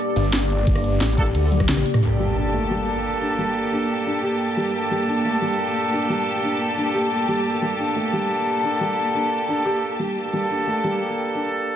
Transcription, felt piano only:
2.20 G3
2.36 D4
2.53 A3
2.70 G3
3.21 D4
3.38 G3
3.72 D4
4.06 D4
4.23 G4
4.57 G3
4.91 G3
5.08 D4
5.25 A3
5.42 G3
5.92 D4
6.09 G3
6.43 D4
6.77 D4
6.94 G4
7.28 G3
7.62 G3
7.79 D4
7.96 A3
8.13 G3
8.64 D4
8.81 G3
9.15 D4
9.48 D4
9.65 G4
9.99 G3
10.33 G3
10.50 D4
10.67 A3
10.84 G3
11.35 D4

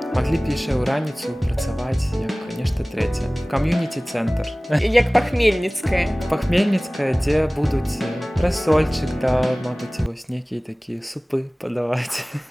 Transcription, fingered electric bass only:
0.15 E1
0.71 G1
1.42 E1
1.92 G1
2.65 E1
3.00 E1
3.56 G1
4.28 A1
4.99 B1
5.86 E1
6.42 G1
7.14 E1
7.64 G1
8.36 E1
8.72 E1
9.28 F#1
9.99 A1

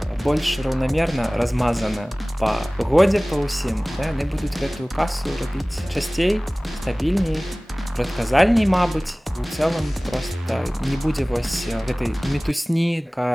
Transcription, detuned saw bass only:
Already playing: F#1
0.19 F2
0.37 F1
1.24 G#1
1.42 F1
1.59 F1
2.11 F1
2.64 F#1
2.98 F2
3.16 F#1
4.03 F1
4.21 F1
4.38 F1
4.90 F1
5.43 F#1
5.78 F2
5.95 F1
6.82 G#1
7.00 F1
7.17 F1
7.69 F1
8.22 F#1
8.57 F2
8.74 F#1
9.26 F1
9.79 F1
10.14 F1
10.31 F2
10.66 D#1
11.53 F1
11.71 F1
12.05 F1

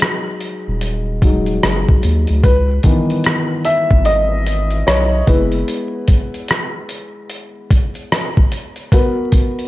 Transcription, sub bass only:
0.68 D#1
1.64 F#1
2.04 D#2
2.30 D2
2.44 C#2
3.91 G#1
4.88 B1
5.28 F#1

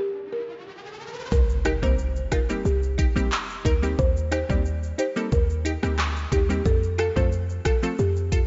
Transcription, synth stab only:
1.65 D#4 G4
1.82 G3 A#3 C4 D#4 A#4
2.31 D#4 F4
2.49 G3 A#3 C4 D#4 G4
2.98 D#4 G4
3.15 G3 A#3 C4 D#4 G4
3.65 D#4 A#4
3.82 G3 A#3 C4 D#4 G4
4.31 D#4 G4
4.49 G3 A#3 C4 D#4 G4
4.98 D#4 G4
5.16 G3 A#3 C4 D#4 A4
5.65 D#4 G4
5.83 G3 A#3 C4 D#4 G4
6.32 D#4 G4
6.49 G3 A#3 C4 D#4 G4
6.98 F4 A4
7.16 F3 A3 C4 F4 A4
7.65 F4 A4
7.83 F3 A3 C4 F4 A4
8.32 F4 A4

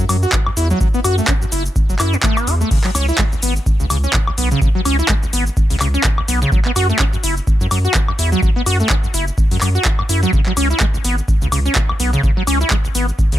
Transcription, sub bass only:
0.09 F#2
0.57 E2
1.04 F#2
1.52 F#1
1.89 F#1
2.00 F#2
2.47 E2
2.95 C#2
3.43 G#1
3.80 C#2
3.90 C#2
4.38 B1
4.85 C#2
5.33 G#1
5.70 C#2
5.81 C#2
6.28 B1
6.76 F#2
7.23 F#1
7.61 F#2
7.71 F#2
8.19 E2
8.66 F#2
9.14 F#1
9.51 F#2
9.62 F#2
10.09 F#2
10.57 C#2
11.04 G#1
11.42 C#2
11.52 C#2
12.00 B1
12.47 C#2
12.95 G#1
13.32 C#2

